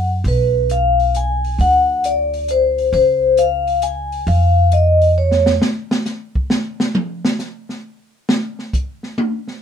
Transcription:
0.00 0.21 F#2 medium
0.24 1.55 B1 medium
0.24 0.69 B4 medium
0.24 open hi-hat soft
0.70 1.13 F5 medium
0.70 closed hi-hat medium
1.00 open hi-hat soft
1.15 1.57 G#5 medium
1.15 closed hi-hat medium
1.45 open hi-hat soft
1.58 2.89 D2 medium
1.58 2.02 F#5 loud
1.58 open hi-hat soft
2.04 2.47 D5 medium
2.04 closed hi-hat medium
2.34 open hi-hat soft
2.48 2.85 C5 medium
2.48 closed hi-hat medium
2.78 open hi-hat soft
2.93 4.23 C#2 medium
2.93 3.40 C5 medium
2.93 open hi-hat soft
3.37 3.80 F5 medium
3.37 closed hi-hat medium
3.67 open hi-hat soft
3.82 4.25 G#5 medium
3.82 closed hi-hat medium
4.12 open hi-hat soft
4.27 5.57 F2 medium
4.27 4.74 F5 medium
4.27 open hi-hat soft
4.72 5.14 D#5 medium
4.72 closed hi-hat medium
5.02 open hi-hat soft
5.18 5.52 C#5 medium
5.31 snare medium
5.46 snare medium
5.62 snare medium
5.91 snare medium
6.06 snare soft
6.06 hi-hat pedal medium
6.35 kick medium
6.50 snare loud
6.80 snare medium
6.95 mid tom loud
7.25 snare loud
7.39 snare soft
7.39 hi-hat pedal medium
7.69 snare soft
8.29 snare medium
8.59 snare soft
8.73 kick medium
8.73 hi-hat pedal medium
9.03 snare soft
9.18 high tom loud
9.48 snare soft

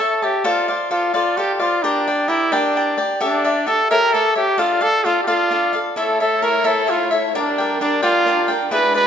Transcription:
0.00 0.23 A4 medium
0.00 0.25 A4 medium
0.00 0.23 C#5 medium
0.00 0.22 E5 medium
0.00 0.21 A5 medium
0.22 0.48 G4 medium
0.22 0.44 C#5 soft
0.22 0.44 E5 medium
0.22 0.45 A5 medium
0.44 0.69 F4 medium
0.44 0.68 A4 medium
0.44 0.69 C5 medium
0.44 0.67 D5 medium
0.44 0.67 F5 medium
0.68 0.90 C5 soft
0.68 0.91 D5 medium
0.68 0.90 F5 soft
0.91 1.13 F4 medium
0.91 1.14 A4 medium
0.91 1.13 C5 soft
0.91 1.13 D5 medium
0.91 1.12 F5 medium
1.14 1.39 F4 medium
1.14 1.36 A4 medium
1.14 1.36 C5 medium
1.14 1.38 D5 medium
1.14 1.37 F5 medium
1.37 1.55 G4 medium
1.37 1.61 A4 medium
1.37 1.60 C5 medium
1.37 1.58 D5 medium
1.37 1.58 F5 soft
1.55 1.62 G4 medium
1.59 1.85 F4 medium
1.59 1.83 C5 soft
1.59 1.83 D5 medium
1.59 1.83 F5 medium
1.83 2.30 D4 medium
1.83 2.07 G4 medium
1.83 2.07 A#4 medium
1.83 2.06 D5 medium
1.83 2.07 G5 medium
2.08 2.27 G4 soft
2.08 2.28 D5 medium
2.08 2.28 G5 soft
2.28 2.54 E4 medium
2.28 2.52 G4 soft
2.28 2.52 A#4 soft
2.28 2.51 D5 medium
2.28 2.51 G5 medium
2.52 3.04 D4 medium
2.52 2.75 G4 medium
2.52 2.75 A#4 medium
2.52 2.75 D5 medium
2.52 2.76 G5 medium
2.76 2.98 G4 medium
2.76 2.98 A#4 medium
2.76 2.96 D5 medium
2.76 2.97 G5 medium
2.97 3.19 G4 soft
2.97 3.20 D5 medium
2.97 3.21 G5 soft
3.20 3.68 D4 medium
3.20 3.44 G4 medium
3.20 3.44 A4 medium
3.20 3.43 D5 medium
3.20 3.44 E5 medium
3.44 3.66 G4 medium
3.44 3.67 D5 medium
3.44 3.66 E5 medium
3.66 3.90 G4 medium
3.66 3.89 A4 soft
3.66 3.90 A4 medium
3.66 3.90 D5 medium
3.66 3.90 E5 medium
3.90 4.13 G4 medium
3.90 4.13 A4 medium
3.90 4.14 A#4 loud
3.90 4.13 C#5 medium
3.90 4.14 E5 medium
4.13 4.36 G4 medium
4.13 4.36 A4 loud
4.13 4.35 A4 medium
4.13 4.34 C#5 medium
4.13 4.34 E5 medium
4.35 4.60 G4 medium
4.35 4.57 A4 soft
4.35 4.58 C#5 soft
4.35 4.58 E5 medium
4.58 4.82 D4 medium
4.58 4.84 F4 medium
4.58 4.80 A4 medium
4.58 4.80 D5 medium
4.58 4.79 F5 medium
4.81 5.05 A4 soft
4.81 5.06 A4 loud
4.81 5.05 D5 medium
4.81 5.04 F5 medium
5.04 5.27 D4 medium
5.04 5.21 F4 medium
5.04 5.27 A4 medium
5.04 5.26 D5 medium
5.04 5.26 F5 medium
5.23 5.29 G4 medium
5.27 5.50 D4 medium
5.27 5.80 F4 loud
5.27 5.50 A4 medium
5.27 5.50 D5 medium
5.27 5.52 F5 medium
5.51 5.74 D4 medium
5.51 5.73 A4 soft
5.51 5.72 D5 medium
5.51 5.72 F5 medium
5.73 5.96 A4 soft
5.73 5.97 D5 soft
5.73 5.97 F5 medium
5.96 7.34 A3 medium
5.96 6.21 E4 medium
5.96 7.34 E4 medium
5.96 6.21 A4 medium
5.96 6.19 A4 medium
5.96 6.20 C#5 medium
5.96 7.34 C#5 medium
5.96 6.19 E5 medium
6.20 6.44 A4 medium
6.20 6.41 A4 soft
6.20 6.42 C#5 soft
6.20 6.42 E5 medium
6.42 6.64 E4 medium
6.42 6.63 A4 medium
6.42 6.68 A#4 medium
6.42 6.63 C#5 medium
6.42 6.63 E5 medium
6.64 6.86 E4 medium
6.64 6.86 A4 medium
6.64 6.91 A4 loud
6.64 6.87 C#5 medium
6.64 6.87 E5 medium
6.87 7.11 E4 soft
6.87 7.13 F4 medium
6.87 7.11 A4 medium
6.87 7.11 C#5 medium
6.87 7.10 E5 medium
7.11 7.35 A4 soft
7.11 7.35 C#5 medium
7.11 7.34 E5 soft
7.34 8.70 G3 medium
7.34 9.07 D4 medium
7.34 7.58 D4 medium
7.34 7.78 D4 medium
7.34 8.70 A#4 medium
7.34 7.59 A#4 medium
7.34 7.57 D5 medium
7.34 7.57 G5 medium
7.58 7.80 A#4 medium
7.58 7.80 D5 soft
7.58 7.81 G5 medium
7.80 8.02 D4 medium
7.80 8.03 D4 medium
7.80 8.02 A#4 medium
7.80 8.01 D5 medium
7.80 8.01 G5 medium
8.03 8.25 D4 medium
8.03 8.51 F4 loud
8.03 8.26 A#4 medium
8.03 8.26 D5 medium
8.03 8.26 G5 medium
8.26 8.49 D4 medium
8.26 8.49 A#4 medium
8.26 8.48 D5 medium
8.26 8.47 G5 medium
8.48 8.71 A#4 soft
8.48 8.71 D5 medium
8.48 8.71 G5 medium
8.71 9.07 G#3 medium
8.71 8.95 E4 medium
8.71 9.07 F#4 medium
8.71 8.94 G#4 medium
8.71 8.94 B4 medium
8.71 8.94 B4 loud
8.71 8.93 D5 medium
8.94 9.07 G#4 soft
8.94 9.07 B4 medium
8.94 9.07 B4 loud
8.94 9.07 D5 medium

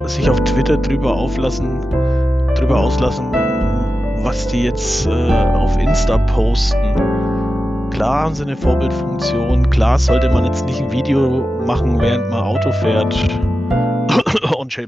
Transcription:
0.00 0.19 D2 medium
0.00 0.19 F3 soft
0.00 0.20 A3 soft
0.00 0.23 C4 soft
0.00 0.25 F4 medium
0.00 0.25 C5 medium
0.00 0.25 D5 medium
0.00 0.23 E5 soft
0.21 1.88 G1 medium
0.21 1.91 F3 soft
0.21 1.91 A3 soft
0.21 1.91 B3 soft
0.21 1.91 D4 soft
0.21 1.62 B4 medium
1.07 1.61 E4 soft
1.34 1.79 F4 soft
1.63 2.07 G4 soft
1.91 3.00 C2 medium
1.91 3.33 E4 soft
1.91 2.50 C5 medium
2.48 3.00 D5 medium
2.69 5.25 D3 soft
2.69 5.26 G3 soft
2.80 5.28 D4 soft
3.05 3.31 D2 soft
3.31 3.59 C#2 medium
3.31 5.28 A3 soft
3.31 5.29 C4 soft
3.31 5.04 E4 soft
3.31 4.44 B4 medium
3.31 4.98 E5 medium
3.61 4.98 G1 medium
4.03 4.29 D5 soft
4.24 4.53 C5 soft
4.46 4.86 B4 soft
4.67 5.03 A4 soft
4.84 5.11 G4 soft
5.03 5.27 D#2 medium
5.03 5.36 E4 soft
5.27 6.09 E1 medium
5.27 6.96 F#3 soft
5.27 6.93 G3 soft
5.27 6.97 A#3 soft
5.27 6.97 D4 soft
5.27 5.88 G5 medium
5.32 6.69 D5 medium
5.86 6.73 E5 medium
6.13 6.93 G1 medium
6.71 6.95 D5 medium
6.95 8.34 A1 medium
6.95 8.60 F3 soft
6.95 8.61 G3 soft
6.95 8.64 A3 soft
6.95 8.64 C#4 soft
6.95 8.35 C#5 medium
7.01 8.63 G4 soft
8.38 muted upright bass stroke soft
8.62 9.44 D2 medium
8.62 12.00 F3 soft
8.62 12.00 G3 soft
8.62 12.01 C4 soft
8.62 9.17 C5 medium
8.66 10.30 F4 soft
8.66 10.07 E5 soft
9.22 9.73 D5 medium
9.49 10.29 C2 medium
10.08 10.93 C5 medium
10.08 11.72 E5 medium
10.30 11.71 F2 medium
10.30 12.00 A3 soft
10.30 12.01 D4 soft
10.30 11.79 F4 soft
10.74 11.00 D5 soft
10.95 11.25 C5 soft
11.17 11.57 B4 soft
11.38 11.75 A4 soft
11.59 11.85 G4 soft
11.75 11.99 D2 medium
11.80 12.10 F4 soft
12.00 13.10 G2 medium
12.00 13.67 B4 soft
12.00 12.65 D5 medium
12.55 12.82 E5 medium
12.64 12.66 D#5 soft
12.82 14.21 F3 soft
12.82 13.71 A3 soft
12.82 13.66 D5 medium
12.88 14.21 B3 soft
13.15 13.40 A2 soft
13.42 13.68 F#2 soft
13.70 14.21 B2 medium
13.70 14.21 A3 soft
13.70 14.21 B4 soft
13.70 14.21 F5 medium
13.75 14.21 D4 soft

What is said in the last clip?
sich auf Twitter drüber auflassen, drüber auslassen, was die jetzt äh, auf Insta posten. Klar haben sie eine Vorbildfunktion, klar sollte man jetzt nicht ein Video machen, während man Auto fährt Onche